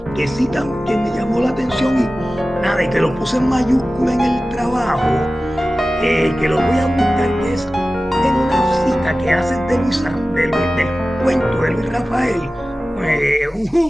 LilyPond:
<<
  \new Staff \with { instrumentName = "Grand piano" } { \time 2/4 \key bes \minor \tempo 4 = 74 r4 f''4 | ees''8. des''16 c''4 | r4 aes''4 | ges''8. f''16 ees''4 |
f''8 ges''4 aes''8 | bes''8 a''4 f''8 | r4 ees''8. c''16 | bes'4 r4 | }
  \new Staff \with { instrumentName = "Grand piano" } { \time 2/4 \key bes \minor des,16 bes16 f16 f'8 bes16 f16 f'16 | c,16 a16 f16 f'8 a16 f16 f'16 | des,16 bes16 f16 f'8 bes16 f16 f'16 | ees,16 bes16 ees16 ges'8 bes16 ees16 ges'16 |
f,16 des'16 aes16 aes'16 ges,16 des'16 ges16 bes'16 | ees,16 c'16 ges16 c''16 f,16 c'16 f16 c''16 | ges,16 ees'16 bes16 bes'16 f,16 c'16 a16 ges'16 | bes,,16 des'16 bes16 f'8 des'16 bes16 f'16 | }
>>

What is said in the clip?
que sí que me llamó la atención y nada, y te lo puse en mayúscula en el trabajo, eh, que lo voy a buscar, que es en una cita que haces de Luis, del cuento de Luis Rafael, eh,